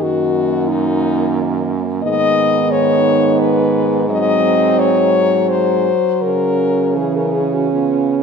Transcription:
Already playing: D#3
0.00 F#2 A#3 F#4
0.69 D#4
2.03 G#2 D#3 B3 D#5
2.71 C#5
3.40 B4
4.09 F#3 C4 D#5
4.79 C#5
5.50 C5
6.21 C#3 C#4 A#4
6.97 E3 G#4
7.16 A#4
7.33 G#4
7.54 F#4
7.72 B3 F4

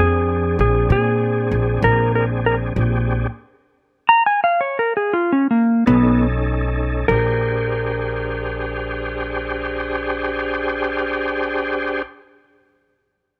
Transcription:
Already playing: F2 C4 D4 G#4
0.00 G#4
0.59 A#1 G#4
0.90 A#2 G#4
1.51 A#1
1.82 A#1 A#4
2.15 A#4
2.46 A#4
2.76 A#1 C4 D4 G4 G#4
4.09 A#5
4.26 G#5
4.44 F5
4.61 C#5
4.79 A#4
4.97 G#4
5.13 F4
5.32 C#4
5.51 A#3
5.86 B1 B3 C#4 D#4 A4
7.08 A#1 D4 G4 G#4 A#4 C5

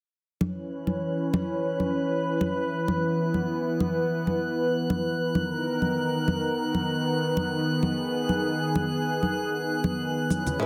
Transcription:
0.40 E3 C#4 B4 F#6, high conga
0.87 high conga
1.34 high conga
1.80 high conga
2.41 high conga
2.88 B3, high conga
3.34 high conga
3.80 high conga
4.27 high conga
4.90 high conga
5.34 D#3 B3 A#4, high conga
5.82 high conga
6.28 high conga
6.75 high conga
7.37 high conga
7.82 G#4, high conga
8.29 high conga
8.75 high conga
9.23 high conga
9.84 high conga
10.30 E3 C#4 B4, high conga, shaker
10.47 low conga, shaker
10.60 G#3 C#4 E4

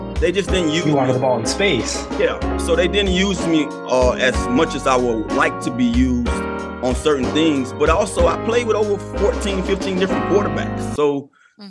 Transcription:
Already playing: A#1 G2 F3 F#3 G3 A#3 C#4 D#4 A#4 C5
0.14 G1 C5, kick, closed hi-hat
0.47 G#1 G#2 D#3 G#3 C4 D#4 G#4 C5 D#5, kick, closed hi-hat
0.81 closed hi-hat
1.13 closed hi-hat
1.43 C2 C4 D#4 G#4, snare
1.78 snare
1.94 G#4, snare
2.09 C2 A#4, snare
2.26 C5
2.41 C#2 C#3 F3 G#3 C#4 F4 F#4, kick, closed hi-hat
2.51 G#4
2.74 closed hi-hat
3.06 C#4 F4 A#4, kick, closed hi-hat
3.37 F2 C#4 E4 A#4, snare, closed hi-hat
3.45 F4
3.71 closed hi-hat
4.01 F1 F3 G#3 C#4 C5, kick, closed hi-hat
4.32 F#1 F#3 A#3 C#4 F#4 A#4 C#5, kick, closed hi-hat
4.67 closed hi-hat
4.98 closed hi-hat
5.28 A#1 C#4 F#4 A#4, snare, closed hi-hat
5.61 F#3 A#3 C#4, closed hi-hat
5.93 D2, kick, closed hi-hat
6.25 D#2 D#3 F3 F#3 G3 A#3 C#4 D#4 G4 A#4, kick, closed hi-hat
6.32 G3
6.59 closed hi-hat
6.90 D#5, kick, closed hi-hat
7.21 G2 G3 A#3 C#4 D#4 F4 G4 A#4 C#5, snare, closed hi-hat
7.55 closed hi-hat
7.86 G1, kick, closed hi-hat
8.13 C#5
8.18 G#1 G#2 D#3 G#3 C4 D#4 G4 G#4 C5, kick, closed hi-hat
8.27 G#4
8.51 closed hi-hat
8.83 closed hi-hat
9.13 C2 C4 D#4 A#4, snare
9.32 snare
9.48 snare
9.64 snare
9.78 G1, snare
9.96 snare
10.09 G#1 G#2 F#3 A#3 C4 D#4 F#4 G#4 D#5
10.43 F4
10.76 F#4

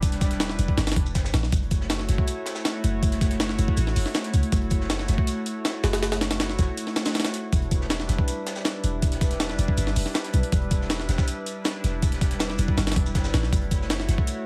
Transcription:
Already playing: E1
0.02 G3 D4 E4 B4, kick, closed hi-hat, shaker
0.12 snare, closed hi-hat
0.21 kick, snare, closed hi-hat, shaker
0.31 snare, closed hi-hat
0.40 snare, closed hi-hat, shaker
0.49 snare
0.59 E1, closed hi-hat, shaker
0.68 kick, closed hi-hat
0.77 G1, snare, closed hi-hat, shaker
0.87 snare, closed hi-hat, shaker
0.92 snare, closed hi-hat
0.96 E1, kick, closed hi-hat
1.06 shaker
1.15 G1, kick, snare, closed hi-hat, shaker
1.25 snare, shaker
1.34 A1, snare, closed hi-hat, shaker
1.43 B1, snare
1.52 F#1 A3 E4 F#4 C#5, kick, closed hi-hat, shaker
1.63 closed hi-hat
1.71 kick, closed hi-hat, shaker
1.81 snare
1.90 snare, closed hi-hat, shaker
1.99 snare
2.09 F#1, snare, closed hi-hat, shaker
2.18 kick
2.27 closed hi-hat, shaker
2.46 snare, closed hi-hat, shaker
2.55 snare, shaker
2.65 snare, closed hi-hat, shaker
2.84 F#1, closed hi-hat, shaker
3.03 A3 E4 F#4 C#5, kick, closed hi-hat, shaker
3.11 snare, closed hi-hat
3.21 kick, snare, closed hi-hat, shaker
3.31 snare, closed hi-hat
3.40 snare, closed hi-hat, shaker
3.49 snare
3.59 F#1, closed hi-hat, shaker
3.68 kick
3.77 A1, closed hi-hat, shaker
3.87 snare, closed hi-hat
3.96 F#1, open hi-hat, shaker
4.06 snare
4.14 snare, closed hi-hat, shaker
4.24 snare, closed hi-hat
4.34 C#2, closed hi-hat, shaker
4.43 closed hi-hat
4.52 F#1 A3 E4 F#4 C#5, kick, closed hi-hat, shaker
4.62 closed hi-hat
4.70 kick, closed hi-hat, shaker
4.81 snare
4.90 snare, closed hi-hat, shaker
4.99 snare
5.08 F#1, snare, closed hi-hat, shaker
5.18 kick
5.27 closed hi-hat, shaker
5.46 closed hi-hat, shaker
5.65 snare, closed hi-hat, shaker
5.84 F#1, snare, closed hi-hat, shaker
5.93 snare, closed hi-hat
6.03 A3 E4 F#4 C#5, snare, closed hi-hat, shaker
6.12 snare, closed hi-hat
6.21 snare, closed hi-hat, shaker
6.31 snare, closed hi-hat
6.40 snare, closed hi-hat, shaker
6.49 snare
6.59 F#1, kick, snare, closed hi-hat, shaker
6.77 closed hi-hat, shaker
6.87 snare, closed hi-hat
6.96 snare, closed hi-hat, shaker
7.05 snare, closed hi-hat, shaker
7.14 snare, closed hi-hat, shaker
7.20 snare, closed hi-hat
7.25 snare, closed hi-hat, shaker
7.33 snare, closed hi-hat, shaker
7.53 E1 G3 D4 E4 B4, kick, closed hi-hat, shaker
7.62 closed hi-hat
7.71 kick, closed hi-hat, shaker
7.81 snare
7.90 snare, closed hi-hat, shaker
8.00 snare
8.08 E1, snare, closed hi-hat, shaker
8.18 kick
8.28 closed hi-hat, shaker
8.46 snare, closed hi-hat, shaker
8.55 snare, shaker
8.65 snare, closed hi-hat, shaker
8.84 E1, closed hi-hat, shaker
9.02 G3 D4 E4 B4, kick, closed hi-hat, shaker
9.12 snare, closed hi-hat
9.21 kick, snare, closed hi-hat, shaker
9.31 snare, closed hi-hat
9.40 snare, closed hi-hat, shaker
9.50 snare
9.59 E1, closed hi-hat, shaker
9.68 kick
9.77 G1, closed hi-hat, shaker
9.87 snare, closed hi-hat
9.96 E1, open hi-hat, shaker
10.06 snare
10.14 snare, closed hi-hat, shaker
10.24 snare, closed hi-hat
10.33 B1, closed hi-hat, shaker
10.43 closed hi-hat
10.52 E1 G3 D4 E4 B4, kick, closed hi-hat, shaker
10.62 closed hi-hat
10.71 kick, closed hi-hat, shaker
10.81 snare
10.90 snare, closed hi-hat, shaker
11.00 snare
11.09 E1, snare, closed hi-hat, shaker
11.18 kick, snare, shaker
11.28 closed hi-hat, shaker
11.46 closed hi-hat, shaker
11.65 snare, closed hi-hat, shaker
11.84 E1, snare, closed hi-hat, shaker
12.02 G3 D4 E4 B4, kick, closed hi-hat, shaker
12.12 snare, closed hi-hat
12.21 kick, snare, closed hi-hat, shaker
12.31 snare, closed hi-hat
12.40 snare, closed hi-hat, shaker
12.50 snare
12.58 E1, closed hi-hat, shaker
12.68 kick, closed hi-hat
12.77 G1, snare, closed hi-hat, shaker
12.87 snare, closed hi-hat, shaker
12.92 snare, closed hi-hat
12.96 E1, kick, closed hi-hat
13.06 shaker
13.15 G1, kick, snare, closed hi-hat, shaker
13.24 snare, shaker
13.33 A1, snare, closed hi-hat, shaker
13.43 B1, snare
13.52 F#1 A3 E4 F#4 C#5, kick, closed hi-hat, shaker
13.61 closed hi-hat
13.71 kick, closed hi-hat, shaker
13.81 snare
13.90 snare, closed hi-hat, shaker
13.99 snare
14.09 F#1, snare, closed hi-hat, shaker
14.18 kick
14.27 closed hi-hat, shaker

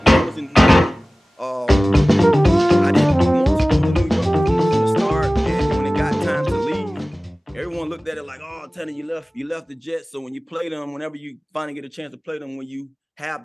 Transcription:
0.06 F2 C3 D#3 F3 A3, kick, snare, claves, shekere
0.56 F2 C3 D#3 F3 A3, kick, snare, claves, shekere
0.68 F2 C3 D#3 F3 A3, kick, snare, claves, shekere
1.69 G2 G3, kick, snare, closed hi-hat, shekere
1.84 closed hi-hat
1.94 D3, kick, snare, closed hi-hat, claves, shekere
2.09 G2, snare, shekere
2.19 F3, closed hi-hat, shekere
2.24 A#4
2.33 D3 G4, closed hi-hat
2.45 G2 F3 F4, kick, open hi-hat, claves, shekere
2.59 snare, shekere
2.70 G2 F3, snare, closed hi-hat, claves, shekere
2.84 closed hi-hat, shekere
2.95 D3 D4, snare, closed hi-hat, shekere
3.09 F2 C4, closed hi-hat, claves
3.20 F3, closed hi-hat, shekere
3.25 C4
3.46 G2 D#4, kick, closed hi-hat, shekere
3.59 kick, claves, shekere
3.71 F2 D3, kick, closed hi-hat, shekere
3.83 D#3, closed hi-hat
3.96 F3, kick, closed hi-hat, claves, shekere
4.10 F2, snare, shekere
4.21 closed hi-hat, shekere
4.25 G4
4.34 D#3, closed hi-hat
4.46 F3 A4, kick, open hi-hat, claves, shekere
4.59 D#3, shekere
4.71 A2, closed hi-hat, claves, shekere
4.86 shekere
4.96 F3 G4, snare, closed hi-hat, shekere
5.09 C2 D#3, closed hi-hat, claves
5.23 closed hi-hat, shekere
5.36 kick, snare, closed hi-hat
5.46 F3 A4, kick, open hi-hat, shekere
5.59 D3, kick, snare, claves, shekere
5.71 G2 G3, kick, closed hi-hat, shekere
5.86 closed hi-hat
5.96 D3, kick, closed hi-hat, claves, shekere
6.11 G2, snare, shekere
6.22 F3 C5, closed hi-hat, shekere
6.35 D3, closed hi-hat
6.47 G2 F3 A#4, kick, open hi-hat, claves, shekere
6.62 shekere
6.72 G2 G3, closed hi-hat, claves, shekere
6.87 closed hi-hat, shekere
6.97 D3, snare, closed hi-hat, shekere
7.12 F2, snare, closed hi-hat, claves
7.24 closed hi-hat, shekere
7.48 G2 D3, kick, closed hi-hat, shekere
7.62 muted fingered electric bass stroke, kick, claves, shekere
7.73 F2 D3, kick, closed hi-hat, shekere
7.87 D#3, closed hi-hat
7.99 F3, kick, closed hi-hat, claves, shekere
8.13 F2, snare, shekere
8.24 closed hi-hat, shekere
8.37 D#3, closed hi-hat
8.49 F3 A4, kick, open hi-hat, claves, shekere
8.63 F3, shekere
8.75 A2, closed hi-hat, claves, shekere
8.89 shekere
8.99 F3, snare, closed hi-hat, shekere
9.13 C2 D#3, closed hi-hat, claves
9.26 closed hi-hat, shekere
9.40 kick, snare, closed hi-hat
9.50 F3, kick, open hi-hat, shekere
9.55 A4
9.63 D3, kick, claves, shekere

